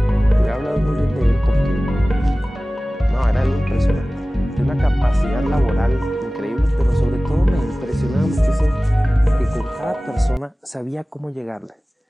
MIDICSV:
0, 0, Header, 1, 5, 480
1, 0, Start_track
1, 0, Tempo, 447761
1, 1296, Time_signature, 4, 2, 24, 8
1, 11117, End_track
2, 0, Start_track
2, 0, Title_t, "Soft synth lead"
2, 0, Program_c, 0, 80
2, 0, Note_on_c, 0, 71, 89
2, 100, Note_on_c, 0, 73, 85
2, 116, Note_off_c, 0, 71, 0
2, 340, Note_on_c, 0, 75, 92
2, 356, Note_off_c, 0, 73, 0
2, 1058, Note_off_c, 0, 75, 0
2, 1301, Note_on_c, 0, 73, 98
2, 2021, Note_on_c, 0, 77, 106
2, 2037, Note_off_c, 0, 73, 0
2, 2258, Note_on_c, 0, 78, 112
2, 2274, Note_off_c, 0, 77, 0
2, 2738, Note_on_c, 0, 73, 98
2, 2754, Note_off_c, 0, 78, 0
2, 3216, Note_on_c, 0, 77, 114
2, 3232, Note_off_c, 0, 73, 0
2, 3576, Note_on_c, 0, 75, 96
2, 3592, Note_off_c, 0, 77, 0
2, 3697, Note_on_c, 0, 73, 81
2, 3713, Note_off_c, 0, 75, 0
2, 4177, Note_off_c, 0, 73, 0
2, 5139, Note_on_c, 0, 78, 117
2, 5378, Note_on_c, 0, 75, 112
2, 5394, Note_off_c, 0, 78, 0
2, 5617, Note_on_c, 0, 77, 104
2, 5633, Note_off_c, 0, 75, 0
2, 5734, Note_on_c, 0, 73, 97
2, 5751, Note_off_c, 0, 77, 0
2, 5854, Note_on_c, 0, 70, 97
2, 5870, Note_off_c, 0, 73, 0
2, 8495, Note_off_c, 0, 70, 0
2, 8977, Note_on_c, 0, 75, 109
2, 9458, Note_on_c, 0, 78, 109
2, 9475, Note_off_c, 0, 75, 0
2, 9696, Note_on_c, 0, 77, 99
2, 9712, Note_off_c, 0, 78, 0
2, 9928, Note_off_c, 0, 77, 0
2, 9935, Note_on_c, 0, 75, 101
2, 10654, Note_on_c, 0, 78, 102
2, 10670, Note_off_c, 0, 75, 0
2, 10895, Note_on_c, 0, 77, 98
2, 10911, Note_off_c, 0, 78, 0
2, 11117, Note_off_c, 0, 77, 0
2, 11117, End_track
3, 0, Start_track
3, 0, Title_t, "Ambient pad"
3, 0, Program_c, 1, 92
3, 0, Note_on_c, 1, 56, 82
3, 0, Note_on_c, 1, 66, 76
3, 0, Note_on_c, 1, 68, 76
3, 0, Note_on_c, 1, 71, 93
3, 1254, Note_off_c, 1, 56, 0
3, 1255, Note_off_c, 1, 71, 0
3, 1258, Note_off_c, 1, 68, 0
3, 1295, Note_on_c, 1, 61, 84
3, 1295, Note_on_c, 1, 70, 89
3, 5094, Note_off_c, 1, 66, 0
3, 5134, Note_on_c, 1, 68, 75
3, 8933, Note_off_c, 1, 61, 0
3, 8937, Note_off_c, 1, 68, 0
3, 8978, Note_on_c, 1, 56, 83
3, 8978, Note_on_c, 1, 71, 96
3, 8979, Note_on_c, 1, 66, 75
3, 11117, Note_off_c, 1, 56, 0
3, 11117, Note_off_c, 1, 66, 0
3, 11117, Note_off_c, 1, 70, 0
3, 11117, Note_off_c, 1, 71, 0
3, 11117, End_track
4, 0, Start_track
4, 0, Title_t, "Detuned saw bass"
4, 0, Program_c, 2, 39
4, 96, Note_on_c, 2, 32, 95
4, 402, Note_off_c, 2, 32, 0
4, 815, Note_on_c, 2, 32, 105
4, 902, Note_off_c, 2, 32, 0
4, 1055, Note_on_c, 2, 30, 103
4, 1142, Note_off_c, 2, 30, 0
4, 1296, Note_on_c, 2, 30, 107
4, 1383, Note_off_c, 2, 30, 0
4, 1655, Note_on_c, 2, 30, 84
4, 1962, Note_off_c, 2, 30, 0
4, 2016, Note_on_c, 2, 30, 91
4, 2322, Note_off_c, 2, 30, 0
4, 2377, Note_on_c, 2, 30, 110
4, 2463, Note_off_c, 2, 30, 0
4, 3575, Note_on_c, 2, 30, 82
4, 3881, Note_off_c, 2, 30, 0
4, 3934, Note_on_c, 2, 30, 96
4, 4241, Note_off_c, 2, 30, 0
4, 4657, Note_on_c, 2, 30, 99
4, 4743, Note_off_c, 2, 30, 0
4, 4898, Note_on_c, 2, 37, 99
4, 4983, Note_off_c, 2, 37, 0
4, 5137, Note_on_c, 2, 30, 102
4, 5223, Note_off_c, 2, 30, 0
4, 5498, Note_on_c, 2, 30, 86
4, 5803, Note_off_c, 2, 30, 0
4, 5857, Note_on_c, 2, 30, 89
4, 6163, Note_off_c, 2, 30, 0
4, 6217, Note_on_c, 2, 30, 105
4, 6303, Note_off_c, 2, 30, 0
4, 7418, Note_on_c, 2, 30, 85
4, 7723, Note_off_c, 2, 30, 0
4, 7778, Note_on_c, 2, 30, 94
4, 8083, Note_off_c, 2, 30, 0
4, 8498, Note_on_c, 2, 37, 84
4, 8670, Note_off_c, 2, 37, 0
4, 8737, Note_on_c, 2, 42, 85
4, 8909, Note_off_c, 2, 42, 0
4, 8977, Note_on_c, 2, 32, 108
4, 9063, Note_off_c, 2, 32, 0
4, 9337, Note_on_c, 2, 32, 87
4, 9643, Note_off_c, 2, 32, 0
4, 9698, Note_on_c, 2, 32, 95
4, 10003, Note_off_c, 2, 32, 0
4, 10059, Note_on_c, 2, 32, 105
4, 10144, Note_off_c, 2, 32, 0
4, 11117, End_track
5, 0, Start_track
5, 0, Title_t, "Drums"
5, 7, Note_on_c, 9, 42, 18
5, 37, Note_off_c, 9, 42, 0
5, 37, Note_on_c, 9, 42, 20
5, 67, Note_off_c, 9, 42, 0
5, 67, Note_on_c, 9, 42, 23
5, 96, Note_off_c, 9, 42, 0
5, 96, Note_on_c, 9, 42, 26
5, 96, Note_on_c, 9, 46, 83
5, 96, Note_on_c, 9, 76, 77
5, 126, Note_off_c, 9, 42, 0
5, 126, Note_on_c, 9, 42, 27
5, 157, Note_off_c, 9, 42, 0
5, 157, Note_on_c, 9, 42, 31
5, 186, Note_off_c, 9, 42, 0
5, 186, Note_on_c, 9, 42, 32
5, 203, Note_off_c, 9, 46, 0
5, 203, Note_off_c, 9, 76, 0
5, 216, Note_off_c, 9, 42, 0
5, 216, Note_on_c, 9, 36, 51
5, 216, Note_on_c, 9, 42, 52
5, 256, Note_off_c, 9, 36, 0
5, 256, Note_on_c, 9, 36, 62
5, 297, Note_off_c, 9, 36, 0
5, 297, Note_on_c, 9, 36, 67
5, 323, Note_off_c, 9, 42, 0
5, 337, Note_off_c, 9, 36, 0
5, 337, Note_on_c, 9, 36, 78
5, 337, Note_on_c, 9, 37, 127
5, 337, Note_on_c, 9, 42, 83
5, 376, Note_off_c, 9, 36, 0
5, 376, Note_on_c, 9, 36, 82
5, 416, Note_off_c, 9, 36, 0
5, 416, Note_on_c, 9, 36, 93
5, 444, Note_off_c, 9, 37, 0
5, 444, Note_off_c, 9, 42, 0
5, 524, Note_off_c, 9, 36, 0
5, 697, Note_on_c, 9, 42, 77
5, 805, Note_off_c, 9, 42, 0
5, 817, Note_on_c, 9, 42, 75
5, 924, Note_off_c, 9, 42, 0
5, 936, Note_on_c, 9, 42, 37
5, 1043, Note_off_c, 9, 42, 0
5, 1055, Note_on_c, 9, 42, 77
5, 1162, Note_off_c, 9, 42, 0
5, 1176, Note_on_c, 9, 42, 56
5, 1283, Note_off_c, 9, 42, 0
5, 1296, Note_on_c, 9, 36, 118
5, 1296, Note_on_c, 9, 42, 76
5, 1403, Note_off_c, 9, 36, 0
5, 1403, Note_off_c, 9, 42, 0
5, 1536, Note_on_c, 9, 36, 107
5, 1537, Note_on_c, 9, 42, 77
5, 1537, Note_on_c, 9, 76, 49
5, 1643, Note_off_c, 9, 36, 0
5, 1644, Note_off_c, 9, 42, 0
5, 1644, Note_off_c, 9, 76, 0
5, 1656, Note_on_c, 9, 46, 79
5, 1763, Note_off_c, 9, 46, 0
5, 1776, Note_on_c, 9, 42, 74
5, 1883, Note_off_c, 9, 42, 0
5, 1897, Note_on_c, 9, 42, 33
5, 2004, Note_off_c, 9, 42, 0
5, 2016, Note_on_c, 9, 46, 82
5, 2016, Note_on_c, 9, 76, 76
5, 2123, Note_off_c, 9, 46, 0
5, 2123, Note_off_c, 9, 76, 0
5, 2136, Note_on_c, 9, 36, 111
5, 2136, Note_on_c, 9, 42, 52
5, 2243, Note_off_c, 9, 36, 0
5, 2243, Note_off_c, 9, 42, 0
5, 2256, Note_on_c, 9, 37, 126
5, 2256, Note_on_c, 9, 42, 82
5, 2363, Note_off_c, 9, 37, 0
5, 2363, Note_off_c, 9, 42, 0
5, 2376, Note_on_c, 9, 36, 86
5, 2483, Note_off_c, 9, 36, 0
5, 2496, Note_on_c, 9, 42, 78
5, 2603, Note_off_c, 9, 42, 0
5, 2616, Note_on_c, 9, 42, 52
5, 2616, Note_on_c, 9, 76, 75
5, 2723, Note_off_c, 9, 42, 0
5, 2723, Note_off_c, 9, 76, 0
5, 2735, Note_on_c, 9, 42, 79
5, 2842, Note_off_c, 9, 42, 0
5, 2976, Note_on_c, 9, 42, 77
5, 2976, Note_on_c, 9, 76, 51
5, 3083, Note_off_c, 9, 42, 0
5, 3083, Note_off_c, 9, 76, 0
5, 3095, Note_on_c, 9, 42, 24
5, 3155, Note_off_c, 9, 42, 0
5, 3155, Note_on_c, 9, 42, 31
5, 3215, Note_off_c, 9, 42, 0
5, 3215, Note_on_c, 9, 42, 77
5, 3216, Note_on_c, 9, 36, 115
5, 3275, Note_off_c, 9, 42, 0
5, 3275, Note_on_c, 9, 42, 43
5, 3323, Note_off_c, 9, 36, 0
5, 3383, Note_off_c, 9, 42, 0
5, 3455, Note_on_c, 9, 42, 71
5, 3455, Note_on_c, 9, 76, 52
5, 3456, Note_on_c, 9, 36, 100
5, 3563, Note_off_c, 9, 36, 0
5, 3563, Note_off_c, 9, 42, 0
5, 3563, Note_off_c, 9, 76, 0
5, 3575, Note_on_c, 9, 46, 85
5, 3682, Note_off_c, 9, 46, 0
5, 3694, Note_on_c, 9, 42, 71
5, 3802, Note_off_c, 9, 42, 0
5, 3815, Note_on_c, 9, 42, 35
5, 3922, Note_off_c, 9, 42, 0
5, 3935, Note_on_c, 9, 46, 85
5, 3935, Note_on_c, 9, 76, 77
5, 4042, Note_off_c, 9, 46, 0
5, 4042, Note_off_c, 9, 76, 0
5, 4055, Note_on_c, 9, 42, 48
5, 4056, Note_on_c, 9, 36, 99
5, 4162, Note_off_c, 9, 42, 0
5, 4163, Note_off_c, 9, 36, 0
5, 4175, Note_on_c, 9, 37, 125
5, 4175, Note_on_c, 9, 42, 78
5, 4282, Note_off_c, 9, 37, 0
5, 4282, Note_off_c, 9, 42, 0
5, 4414, Note_on_c, 9, 42, 75
5, 4522, Note_off_c, 9, 42, 0
5, 4535, Note_on_c, 9, 42, 49
5, 4642, Note_off_c, 9, 42, 0
5, 4655, Note_on_c, 9, 42, 78
5, 4762, Note_off_c, 9, 42, 0
5, 4895, Note_on_c, 9, 42, 74
5, 5002, Note_off_c, 9, 42, 0
5, 5016, Note_on_c, 9, 42, 54
5, 5123, Note_off_c, 9, 42, 0
5, 5135, Note_on_c, 9, 42, 80
5, 5137, Note_on_c, 9, 36, 112
5, 5243, Note_off_c, 9, 42, 0
5, 5244, Note_off_c, 9, 36, 0
5, 5376, Note_on_c, 9, 42, 74
5, 5376, Note_on_c, 9, 76, 53
5, 5377, Note_on_c, 9, 36, 102
5, 5483, Note_off_c, 9, 42, 0
5, 5483, Note_off_c, 9, 76, 0
5, 5484, Note_off_c, 9, 36, 0
5, 5496, Note_on_c, 9, 46, 82
5, 5604, Note_off_c, 9, 46, 0
5, 5617, Note_on_c, 9, 42, 78
5, 5724, Note_off_c, 9, 42, 0
5, 5856, Note_on_c, 9, 46, 83
5, 5856, Note_on_c, 9, 76, 86
5, 5964, Note_off_c, 9, 46, 0
5, 5964, Note_off_c, 9, 76, 0
5, 5977, Note_on_c, 9, 36, 101
5, 5977, Note_on_c, 9, 42, 50
5, 6084, Note_off_c, 9, 36, 0
5, 6084, Note_off_c, 9, 42, 0
5, 6097, Note_on_c, 9, 37, 120
5, 6097, Note_on_c, 9, 42, 82
5, 6204, Note_off_c, 9, 37, 0
5, 6204, Note_off_c, 9, 42, 0
5, 6217, Note_on_c, 9, 36, 84
5, 6324, Note_off_c, 9, 36, 0
5, 6337, Note_on_c, 9, 42, 83
5, 6444, Note_off_c, 9, 42, 0
5, 6457, Note_on_c, 9, 42, 52
5, 6457, Note_on_c, 9, 76, 80
5, 6564, Note_off_c, 9, 42, 0
5, 6564, Note_off_c, 9, 76, 0
5, 6576, Note_on_c, 9, 42, 76
5, 6683, Note_off_c, 9, 42, 0
5, 6816, Note_on_c, 9, 42, 80
5, 6816, Note_on_c, 9, 76, 59
5, 6923, Note_off_c, 9, 42, 0
5, 6923, Note_off_c, 9, 76, 0
5, 6935, Note_on_c, 9, 42, 51
5, 7043, Note_off_c, 9, 42, 0
5, 7055, Note_on_c, 9, 42, 85
5, 7057, Note_on_c, 9, 36, 114
5, 7162, Note_off_c, 9, 42, 0
5, 7164, Note_off_c, 9, 36, 0
5, 7175, Note_on_c, 9, 46, 58
5, 7282, Note_off_c, 9, 46, 0
5, 7295, Note_on_c, 9, 42, 76
5, 7295, Note_on_c, 9, 76, 54
5, 7296, Note_on_c, 9, 36, 107
5, 7403, Note_off_c, 9, 42, 0
5, 7403, Note_off_c, 9, 76, 0
5, 7404, Note_off_c, 9, 36, 0
5, 7415, Note_on_c, 9, 46, 76
5, 7522, Note_off_c, 9, 46, 0
5, 7536, Note_on_c, 9, 42, 76
5, 7643, Note_off_c, 9, 42, 0
5, 7656, Note_on_c, 9, 42, 36
5, 7763, Note_off_c, 9, 42, 0
5, 7776, Note_on_c, 9, 46, 77
5, 7776, Note_on_c, 9, 76, 81
5, 7883, Note_off_c, 9, 46, 0
5, 7883, Note_off_c, 9, 76, 0
5, 7896, Note_on_c, 9, 36, 103
5, 7957, Note_off_c, 9, 36, 0
5, 7957, Note_on_c, 9, 36, 76
5, 8016, Note_on_c, 9, 37, 118
5, 8016, Note_on_c, 9, 42, 83
5, 8017, Note_off_c, 9, 36, 0
5, 8017, Note_on_c, 9, 36, 65
5, 8077, Note_off_c, 9, 36, 0
5, 8077, Note_on_c, 9, 36, 51
5, 8123, Note_off_c, 9, 37, 0
5, 8123, Note_off_c, 9, 42, 0
5, 8137, Note_on_c, 9, 76, 67
5, 8184, Note_off_c, 9, 36, 0
5, 8244, Note_off_c, 9, 76, 0
5, 8255, Note_on_c, 9, 42, 78
5, 8362, Note_off_c, 9, 42, 0
5, 8376, Note_on_c, 9, 42, 54
5, 8483, Note_off_c, 9, 42, 0
5, 8495, Note_on_c, 9, 42, 78
5, 8602, Note_off_c, 9, 42, 0
5, 8617, Note_on_c, 9, 42, 39
5, 8724, Note_off_c, 9, 42, 0
5, 8736, Note_on_c, 9, 42, 84
5, 8843, Note_off_c, 9, 42, 0
5, 8857, Note_on_c, 9, 42, 56
5, 8964, Note_off_c, 9, 42, 0
5, 8977, Note_on_c, 9, 36, 115
5, 8977, Note_on_c, 9, 42, 85
5, 9084, Note_off_c, 9, 36, 0
5, 9084, Note_off_c, 9, 42, 0
5, 9217, Note_on_c, 9, 36, 107
5, 9217, Note_on_c, 9, 42, 81
5, 9217, Note_on_c, 9, 76, 53
5, 9324, Note_off_c, 9, 36, 0
5, 9324, Note_off_c, 9, 42, 0
5, 9324, Note_off_c, 9, 76, 0
5, 9338, Note_on_c, 9, 46, 34
5, 9362, Note_off_c, 9, 46, 0
5, 9362, Note_on_c, 9, 46, 42
5, 9385, Note_off_c, 9, 46, 0
5, 9385, Note_on_c, 9, 46, 51
5, 9409, Note_off_c, 9, 46, 0
5, 9409, Note_on_c, 9, 46, 58
5, 9433, Note_off_c, 9, 46, 0
5, 9433, Note_on_c, 9, 46, 62
5, 9458, Note_on_c, 9, 42, 81
5, 9541, Note_off_c, 9, 46, 0
5, 9565, Note_off_c, 9, 42, 0
5, 9577, Note_on_c, 9, 42, 38
5, 9684, Note_off_c, 9, 42, 0
5, 9697, Note_on_c, 9, 46, 74
5, 9697, Note_on_c, 9, 76, 86
5, 9804, Note_off_c, 9, 46, 0
5, 9804, Note_off_c, 9, 76, 0
5, 9817, Note_on_c, 9, 42, 55
5, 9818, Note_on_c, 9, 36, 103
5, 9924, Note_off_c, 9, 42, 0
5, 9925, Note_off_c, 9, 36, 0
5, 9936, Note_on_c, 9, 37, 120
5, 9936, Note_on_c, 9, 42, 89
5, 10043, Note_off_c, 9, 37, 0
5, 10043, Note_off_c, 9, 42, 0
5, 10118, Note_on_c, 9, 36, 83
5, 10177, Note_on_c, 9, 42, 38
5, 10207, Note_off_c, 9, 42, 0
5, 10207, Note_on_c, 9, 42, 43
5, 10225, Note_off_c, 9, 36, 0
5, 10237, Note_off_c, 9, 42, 0
5, 10237, Note_on_c, 9, 42, 49
5, 10266, Note_off_c, 9, 42, 0
5, 10266, Note_on_c, 9, 42, 54
5, 10296, Note_off_c, 9, 42, 0
5, 10296, Note_on_c, 9, 42, 55
5, 10296, Note_on_c, 9, 76, 79
5, 10327, Note_off_c, 9, 42, 0
5, 10327, Note_on_c, 9, 42, 65
5, 10356, Note_off_c, 9, 42, 0
5, 10356, Note_on_c, 9, 42, 71
5, 10387, Note_off_c, 9, 42, 0
5, 10387, Note_on_c, 9, 42, 72
5, 10403, Note_off_c, 9, 76, 0
5, 10417, Note_off_c, 9, 42, 0
5, 10417, Note_on_c, 9, 42, 80
5, 10524, Note_off_c, 9, 42, 0
5, 10538, Note_on_c, 9, 56, 94
5, 10645, Note_off_c, 9, 56, 0
5, 10659, Note_on_c, 9, 42, 82
5, 10659, Note_on_c, 9, 76, 56
5, 10766, Note_off_c, 9, 42, 0
5, 10766, Note_off_c, 9, 76, 0
5, 10777, Note_on_c, 9, 42, 60
5, 10885, Note_off_c, 9, 42, 0
5, 10897, Note_on_c, 9, 42, 87
5, 10898, Note_on_c, 9, 36, 124
5, 11004, Note_off_c, 9, 42, 0
5, 11005, Note_off_c, 9, 36, 0
5, 11117, End_track
0, 0, End_of_file